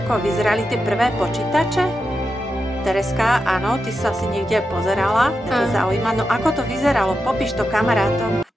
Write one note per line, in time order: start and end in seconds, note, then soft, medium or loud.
0.00 1.05 C5 soft
0.06 0.50 A1 medium
0.06 0.50 A2 medium
0.06 0.45 F3 medium
0.06 0.31 F4 soft
0.06 0.30 C5 soft
0.06 1.05 F5 medium
0.10 0.31 A5 soft
0.31 0.55 A4 soft
0.31 0.56 A4 soft
0.31 0.56 F5 soft
0.43 0.82 G3 medium
0.55 0.98 A1 medium
0.55 0.99 A2 soft
0.55 0.80 F4 soft
0.55 0.79 C5 soft
0.55 0.80 A5 soft
0.79 1.04 A3 medium
0.79 1.04 A4 soft
0.79 1.05 A4 soft
0.79 1.04 F5 soft
1.03 1.47 A#1 medium
1.03 1.47 A#2 medium
1.03 2.02 D4 medium
1.03 1.27 A#4 soft
1.03 1.26 D5 soft
1.03 2.01 D5 soft
1.03 3.73 G5 medium
1.03 1.27 A#5 soft
1.28 1.53 G4 soft
1.28 1.52 A#4 soft
1.28 1.53 G5 soft
1.52 1.95 A#1 soft
1.52 1.96 A#2 soft
1.52 1.77 A#4 soft
1.52 1.77 D5 soft
1.52 1.77 A#5 soft
1.76 2.01 G4 soft
1.76 2.01 A#4 soft
1.76 1.99 G5 soft
1.99 2.44 C2 soft
1.99 2.44 C3 soft
1.99 2.51 A3 medium
1.99 2.24 E4 soft
1.99 2.23 C5 soft
1.99 2.44 E5 soft
1.99 2.24 G5 soft
2.25 2.50 G4 soft
2.25 2.50 E5 soft
2.25 2.51 E5 soft
2.49 2.93 C2 soft
2.49 2.94 C3 soft
2.49 3.48 G3 soft
2.49 2.75 E4 soft
2.49 2.87 C5 soft
2.49 2.74 C5 soft
2.49 2.75 G5 soft
2.73 3.00 G4 soft
2.73 2.99 E5 soft
2.85 3.23 D5 soft
2.98 3.43 C2 soft
2.98 3.43 C3 soft
2.98 3.23 E4 soft
2.98 3.22 C5 soft
2.98 3.22 G5 soft
3.23 3.49 G4 soft
3.23 3.48 E5 soft
3.23 3.50 E5 soft
3.48 3.92 C2 soft
3.48 3.92 C3 soft
3.48 3.74 E4 soft
3.48 3.73 C5 soft
3.48 3.73 G5 soft
3.48 3.84 G5 soft
3.73 3.98 G4 soft
3.73 3.98 E5 soft
3.85 3.91 G5 soft
3.97 4.06 F1 soft
3.97 4.05 F2 soft
3.97 4.31 F3 medium
3.97 4.22 A4 soft
3.97 5.73 C5 soft
3.97 4.21 C5 soft
3.97 4.21 F5 soft
3.97 4.95 A5 soft
4.22 4.30 F1 soft
4.22 4.30 F2 soft
4.22 4.46 A4 soft
4.22 4.45 C5 soft
4.22 4.45 F5 soft
4.33 4.69 G3 medium
4.46 4.54 F1 soft
4.46 4.55 F2 soft
4.46 4.70 A4 soft
4.46 4.69 C5 soft
4.46 4.69 F5 soft
4.70 4.78 F1 soft
4.70 4.78 F2 soft
4.70 4.81 A3 medium
4.70 4.93 A4 soft
4.70 4.92 C5 soft
4.70 4.93 F5 soft
4.93 5.02 A1 soft
4.93 5.03 A2 soft
4.93 5.30 C4 medium
4.93 5.17 A4 soft
4.93 5.15 C5 soft
4.93 6.84 F5 soft
4.93 5.17 F5 soft
5.16 5.26 A1 soft
5.16 5.27 A2 soft
5.16 5.41 A4 soft
5.16 5.40 C5 soft
5.16 5.42 F5 soft
5.30 5.43 C4 medium
5.42 5.50 A1 soft
5.42 5.51 A2 soft
5.42 5.81 D4 medium
5.42 5.66 A4 soft
5.42 5.65 C5 soft
5.42 5.67 F5 soft
5.66 5.74 A1 soft
5.66 5.75 A2 soft
5.66 5.90 A4 soft
5.66 5.90 C5 soft
5.66 5.91 F5 soft
5.80 5.92 C4 medium
5.88 5.97 A#1 soft
5.88 5.99 A#2 soft
5.88 6.13 A#3 medium
5.88 6.13 G4 soft
5.88 6.11 D5 soft
5.88 6.87 D5 soft
5.92 6.14 F5 soft
6.12 6.21 A#1 soft
6.12 6.23 A#2 soft
6.12 6.25 A3 medium
6.12 6.37 G4 soft
6.12 6.35 D5 soft
6.12 6.38 F5 soft
6.36 6.46 A#1 soft
6.36 6.47 A#2 soft
6.36 7.55 G3 medium
6.36 6.61 G4 soft
6.36 6.60 D5 soft
6.36 6.61 F5 soft
6.61 6.70 A#1 soft
6.61 6.70 A#2 soft
6.61 6.85 G4 soft
6.61 6.85 D5 soft
6.61 6.86 F5 soft
6.83 6.94 A#1 medium
6.83 6.93 A#2 medium
6.83 7.08 G4 soft
6.83 7.07 C5 soft
6.83 8.43 C5 soft
6.83 7.83 E5 medium
6.83 7.09 E5 medium
7.09 7.17 A#1 medium
7.09 7.17 A#2 soft
7.09 7.32 G4 soft
7.09 7.31 C5 soft
7.09 7.32 E5 soft
7.33 7.41 A#1 medium
7.33 7.41 A#2 medium
7.33 7.55 G4 soft
7.33 7.56 C5 soft
7.33 7.57 E5 medium
7.56 7.64 A#1 soft
7.56 7.64 A#2 medium
7.56 7.80 G4 soft
7.56 7.78 C5 soft
7.56 7.81 E5 soft
7.79 7.88 A1 medium
7.79 7.88 A2 medium
7.79 8.03 A3 medium
7.79 8.03 F4 medium
7.79 8.03 C5 medium
7.79 8.03 F5 medium
7.79 8.43 F5 medium
8.03 8.11 A1 medium
8.03 8.13 A2 medium
8.03 8.16 C4 medium
8.03 8.26 F4 medium
8.03 8.25 C5 soft
8.03 8.28 F5 soft
8.26 8.35 A1 medium
8.26 8.37 A2 medium
8.26 8.43 G3 medium
8.26 8.43 F4 medium
8.26 8.43 C5 medium
8.26 8.43 F5 soft